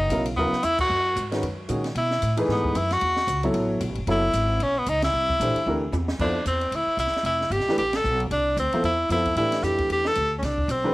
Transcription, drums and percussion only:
0.10 hi-hat pedal, ride
0.26 ride
0.53 snare
0.63 hi-hat pedal, ride
0.79 kick, crash
1.17 hi-hat pedal, ride
1.32 snare, ride
1.43 ride
1.69 hi-hat pedal, ride
1.84 snare, ride
1.95 ride
2.11 snare
2.22 hi-hat pedal, ride
2.37 ride
2.49 snare
2.64 kick
2.75 hi-hat pedal, ride
2.91 snare, ride
3.01 ride
3.17 snare
3.28 hi-hat pedal, ride
3.43 ride
3.54 ride
3.81 hi-hat pedal, ride
3.95 ride
4.07 ride
4.33 hi-hat pedal, ride
4.60 ride
4.86 hi-hat pedal, ride
5.02 snare, ride
5.29 kick
5.41 hi-hat pedal, ride
5.56 ride
5.67 high tom
5.93 hi-hat pedal, high tom
6.08 snare
6.19 kick, crash
6.46 hi-hat pedal, ride
6.61 ride
6.72 ride
6.99 hi-hat pedal, ride
7.07 snare
7.13 snare, ride
7.25 ride
7.41 snare
7.51 hi-hat pedal, ride
7.60 snare
7.69 snare
7.78 ride
7.93 snare, ride
8.05 hi-hat pedal
8.20 ride
8.31 ride
8.57 hi-hat pedal, ride
8.72 ride
8.84 ride
9.10 hi-hat pedal, ride
9.26 kick, ride
9.37 ride
9.52 snare, ride
9.63 snare, hi-hat pedal
9.78 kick, ride
9.90 ride
10.05 snare
10.15 hi-hat pedal, ride
10.43 snare, ride
10.58 kick
10.69 hi-hat pedal, ride

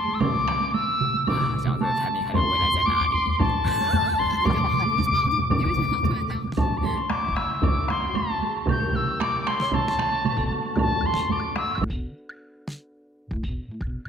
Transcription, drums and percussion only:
0.08 taiko high
0.21 taiko, taiko mid, taiko high, high woodblock
0.48 taiko rim
0.60 taiko high
0.74 taiko high, high woodblock
1.01 taiko mid
1.14 taiko high
1.27 taiko, taiko high, high woodblock
1.41 taiko mid
1.67 taiko mid, taiko high
1.81 taiko high, high woodblock
2.21 taiko high
2.34 taiko, taiko low-mid, taiko high, high woodblock
2.61 taiko low-mid
2.74 taiko low-mid
2.87 taiko low-mid, taiko high, high woodblock
3.01 taiko low-mid
3.14 taiko low-mid
3.27 taiko low-mid, taiko high
3.40 taiko, taiko low-mid, taiko high, high woodblock
3.67 taiko low-mid
3.80 taiko high
3.93 taiko low-mid, taiko high, high woodblock
4.20 taiko low-mid
4.33 taiko high
4.46 taiko, taiko low-mid, taiko mid, taiko high, high woodblock
4.59 taiko low-mid, taiko mid
4.72 taiko low-mid, taiko mid
4.86 taiko high
4.98 taiko low-mid, taiko mid, taiko high, high woodblock
5.12 taiko low-mid, taiko mid
5.24 taiko low-mid, taiko mid, taiko high
5.38 taiko low-mid, taiko mid, taiko high
5.50 taiko, taiko low-mid, taiko mid, taiko high, high woodblock
5.64 taiko low-mid, taiko mid
5.77 taiko low-mid, taiko mid
5.91 taiko high
6.03 taiko low-mid, taiko mid, taiko high, high woodblock
6.44 taiko high
6.57 taiko, taiko low-mid, taiko high, high woodblock
6.83 taiko low-mid, taiko high, high woodblock
6.97 taiko high, high woodblock
7.10 taiko rim, taiko high, high woodblock
7.24 taiko high
7.36 taiko rim, taiko high, high woodblock
7.51 high woodblock
7.62 taiko, taiko low-mid, taiko high, high woodblock
7.77 taiko high
7.89 taiko rim, taiko high, high woodblock
8.02 taiko high, high woodblock
8.15 taiko low-mid, taiko high, high woodblock
8.30 taiko high
8.42 taiko high, high woodblock
8.56 taiko high, high woodblock
8.67 taiko, taiko mid, taiko high, high woodblock
8.82 taiko high
8.93 taiko mid, taiko high, high woodblock
9.07 taiko high, high woodblock
9.20 taiko rim, taiko high, high woodblock
9.34 taiko high
9.47 taiko rim, taiko high, high woodblock
9.61 high woodblock
9.72 taiko, taiko mid, taiko high, high woodblock
9.86 taiko high
9.99 taiko rim, taiko high, high woodblock
10.12 taiko high, high woodblock
10.25 taiko mid, taiko high, high woodblock
10.39 taiko high
10.51 taiko high, high woodblock
10.65 taiko high, high woodblock
10.77 taiko, taiko low-mid, taiko high, high woodblock
10.90 taiko high
11.03 taiko low-mid, taiko high, high woodblock
11.16 taiko low-mid, taiko high, high woodblock
11.29 taiko low-mid, taiko high, high woodblock
11.43 taiko high
11.56 taiko rim, taiko high, high woodblock
11.71 high woodblock

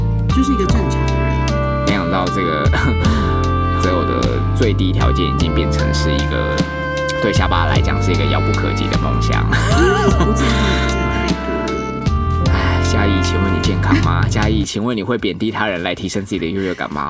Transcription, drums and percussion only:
0.29 kick, closed hi-hat
0.69 kick, closed hi-hat
1.08 closed hi-hat
1.48 closed hi-hat
1.87 snare, closed hi-hat
2.27 closed hi-hat
2.65 kick, closed hi-hat
3.05 kick, closed hi-hat
3.44 closed hi-hat
3.83 closed hi-hat
4.23 snare, closed hi-hat
4.62 closed hi-hat
5.00 kick, closed hi-hat
5.40 kick, closed hi-hat
5.79 closed hi-hat
6.19 closed hi-hat
6.58 snare, closed hi-hat
6.97 closed hi-hat
7.36 kick, closed hi-hat
7.76 kick, closed hi-hat
8.14 closed hi-hat
8.54 closed hi-hat
8.93 snare, closed hi-hat
9.33 closed hi-hat
9.71 kick, closed hi-hat
10.11 kick, closed hi-hat
10.49 closed hi-hat
10.89 closed hi-hat
11.28 snare, closed hi-hat
11.68 closed hi-hat
12.06 kick, closed hi-hat
12.46 kick, closed hi-hat
12.85 closed hi-hat
13.24 closed hi-hat
13.64 snare, closed hi-hat
14.03 closed hi-hat, high tom
14.23 mid tom
14.42 closed hi-hat, mid tom

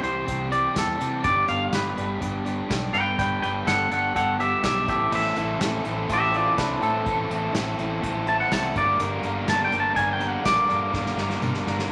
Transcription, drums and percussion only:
0.04 closed hi-hat
0.28 kick, closed hi-hat
0.52 closed hi-hat
0.76 kick, snare, closed hi-hat, tambourine
1.01 closed hi-hat
1.24 kick, closed hi-hat
1.48 closed hi-hat
1.73 snare, closed hi-hat, tambourine
1.98 closed hi-hat
2.22 kick, closed hi-hat
2.46 closed hi-hat
2.70 kick, snare, closed hi-hat, tambourine
2.94 closed hi-hat
3.19 kick, closed hi-hat
3.43 closed hi-hat
3.67 snare, closed hi-hat, tambourine
3.92 closed hi-hat
4.16 kick, closed hi-hat
4.40 closed hi-hat
4.64 kick, snare, closed hi-hat, tambourine
4.88 kick, closed hi-hat
5.12 crash
5.36 closed hi-hat
5.61 snare, closed hi-hat, tambourine
5.85 closed hi-hat
6.09 kick, closed hi-hat
6.34 closed hi-hat
6.58 kick, snare, closed hi-hat, tambourine
6.82 closed hi-hat
7.06 kick, closed hi-hat
7.31 closed hi-hat
7.55 snare, closed hi-hat, tambourine
7.79 closed hi-hat
8.03 kick, closed hi-hat
8.27 closed hi-hat
8.52 kick, snare, closed hi-hat, tambourine
8.76 kick, closed hi-hat
9.00 closed hi-hat
9.23 closed hi-hat
9.48 snare, closed hi-hat, tambourine
9.72 closed hi-hat
9.96 kick, closed hi-hat
10.21 closed hi-hat
10.45 kick, snare, closed hi-hat, tambourine
10.70 closed hi-hat
10.93 kick, snare
11.06 snare
11.18 snare
11.30 snare
11.42 mid tom, tambourine
11.54 snare
11.67 snare
11.79 snare

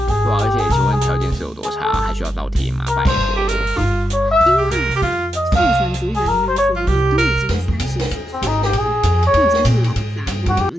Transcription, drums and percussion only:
0.08 kick, open hi-hat
0.39 closed hi-hat
0.58 open hi-hat
0.70 kick, open hi-hat
1.01 closed hi-hat
1.21 open hi-hat
1.32 kick, open hi-hat
1.63 closed hi-hat
1.93 kick, open hi-hat
2.25 closed hi-hat
2.55 kick, open hi-hat
2.86 closed hi-hat
3.05 kick, crash
3.48 closed hi-hat
3.67 open hi-hat
3.78 kick, open hi-hat
4.10 closed hi-hat
4.40 kick, open hi-hat
4.71 closed hi-hat
4.91 open hi-hat
5.02 kick, open hi-hat
5.33 closed hi-hat
5.52 kick, crash
5.94 closed hi-hat
6.14 open hi-hat
6.26 kick, open hi-hat
6.56 closed hi-hat
6.87 kick, open hi-hat
7.18 closed hi-hat
7.49 kick, snare, ride
7.68 kick
7.79 kick, hi-hat pedal, ride
7.99 snare, ride
8.11 kick, ride
8.42 kick, hi-hat pedal, ride
8.62 snare
8.73 kick, ride
9.03 kick, hi-hat pedal, ride
9.23 ride
9.34 kick, ride
9.54 snare
9.65 kick, hi-hat pedal, ride
9.84 ride
9.96 kick, ride
10.27 kick, hi-hat pedal, ride
10.46 kick, ride
10.57 kick, ride

